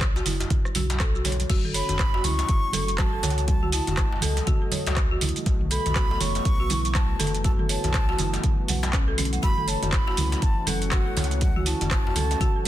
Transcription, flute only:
1.74 B5
2.24 C#6
2.99 A5
3.48 A5
3.73 A5
5.71 B5
6.21 C#6
6.96 A5
7.45 A5
7.70 A5
9.43 B5
9.69 A5
9.94 B5
10.43 A5
10.68 F#5
11.42 F#5
11.67 A5
11.91 A5

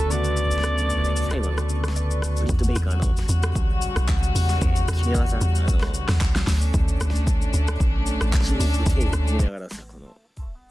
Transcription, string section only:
Already playing: A4 B4 C#6
2.49 C#3 G3 F#4
6.47 A3 C#4 D4

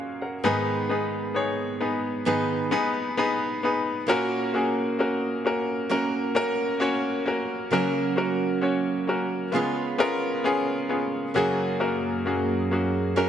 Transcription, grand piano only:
Already playing: F#2 C#3 A#3 C#4 F4 F#4 G#4 A#4 C#5 F5
0.21 A#4 F#5
0.44 G#2 D#3 B3 D#4 G#4 B4
0.89 B3 D#4 G#4 B4
1.34 B3 D#4 G#4 C#5
1.81 B3 D#4 G#4 B4
2.26 B3 D#4 G#4 B4
2.71 B3 D#4 G#4 B4
3.17 B3 D#4 G#4 B4
3.63 B3 D#4 G#4 B4
4.08 A#2 A#3 C#4 F#4 A#4
4.54 A#3 C#4 F#4 G#4
4.99 A#3 C#4 F#4 A#4
5.45 A#3 C#4 F#4 A#4
5.89 A#3 C#4 F#4 A#4
6.35 A#3 C#4 F#4 A#4
6.80 A#3 C#4 F#4 C#5
7.25 A#3 C#4 F#4 A#4
7.72 C#3 A#3 C#4 F#4 A#4
8.16 A#3 C#4 F#4 A#4
8.61 A#3 C#4 F#4 C#5
9.07 A#3 C#4 F#4 A#4
9.52 C#3 G#3 B3 C#4 F4 G#4
9.98 B3 C#4 F4 A#4
10.44 B3 C#4 F4 G#4
10.89 B3 C#4 F4 G#4
11.35 F#2 C#3 A#3 C#4 F#4 G#4
11.80 A#3 C#4 F#4 A#4
12.25 A#3 C#4 F#4 G#4
12.71 A#3 C#4 F#4 G#4
13.16 A#3 C#4 F#4 A#4

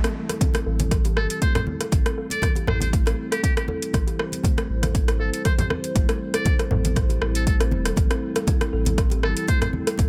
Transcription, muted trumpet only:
1.17 A4
1.30 A4
1.42 C5
1.56 C5
2.31 D5
2.68 C5
2.81 C5
3.32 G4
3.43 G4
3.57 G4
5.20 A4
5.33 A4
5.45 C5
5.59 C5
6.34 D5
7.35 A4
7.47 A4
9.23 A4
9.37 A4
9.48 C5
9.61 C5

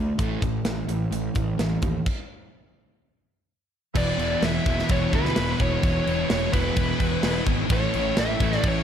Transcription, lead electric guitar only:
3.97 D5
4.45 E5
4.91 C#5
5.15 B4
5.53 B4
5.62 C#5
6.31 C#5
6.53 B4
7.72 C#5
8.19 E5
8.68 C#5

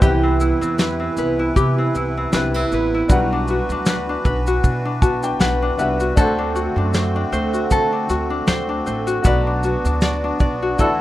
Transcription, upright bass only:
0.02 C2
0.61 E2
1.17 C2
1.56 C3
1.94 C2
2.33 C2
2.71 A1
3.09 B1
3.69 D2
4.25 B1
4.64 B2
5.02 B1
5.39 B1
5.77 C2
6.17 D2
6.76 F#2
7.32 D2
7.71 D3
8.09 D2
8.47 D2
8.87 A1
9.25 B1
9.85 D2
10.40 B1
10.79 D2

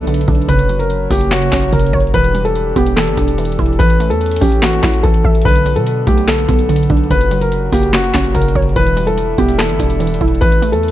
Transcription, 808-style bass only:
Already playing: B1
0.28 B1
0.49 F#1
1.11 F#1
1.52 F#1
1.73 F#1
1.93 F#1
2.14 E1
2.76 E1
3.07 G1
3.18 E1
3.59 E1
3.80 A1
4.11 E2
4.42 A1
4.83 A1
5.04 A1
5.24 A1
5.45 B1
5.76 B2
6.07 B1
6.49 B1
6.90 B1
7.11 F#1
7.73 F#1
8.14 F#1
8.35 F#1
8.55 F#1
8.76 E1
9.38 E1
9.69 G1
9.80 E1
10.21 E1
10.42 A1
10.73 E2

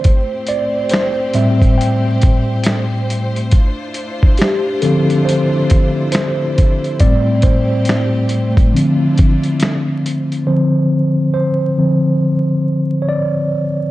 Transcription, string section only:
Already playing: A3 E4
0.04 C4 G4 C5
3.52 D4 E4 F4
7.00 A3 C4 G4
8.74 D4 E4 F4

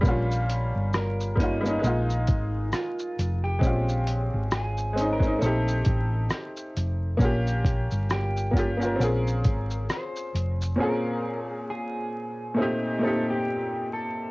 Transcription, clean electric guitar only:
0.95 A#4
1.39 D#4
2.74 F4
3.44 G4
4.52 G#4
5.13 A#4
5.42 A4
8.12 G4
8.56 F4
9.01 A#4
9.90 C5
10.80 A#4
11.45 G#4
11.70 G#4
12.59 D#4
13.04 A4
13.30 G4
13.93 A4

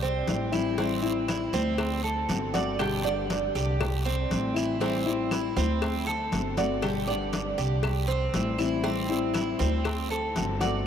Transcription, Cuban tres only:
0.02 C4
0.53 E4
0.78 C4
1.28 E4
1.54 C4
2.04 A4
2.54 D5
2.79 G4
3.04 D5
3.55 G4
4.06 C4
4.56 E4
4.81 C4
5.32 E4
5.57 C4
6.07 A4
6.58 D5
6.82 G4
7.08 D5
7.58 G4
8.08 C4
8.58 E4
8.84 C4
9.34 E4
9.59 C4
10.11 A4
10.61 D5

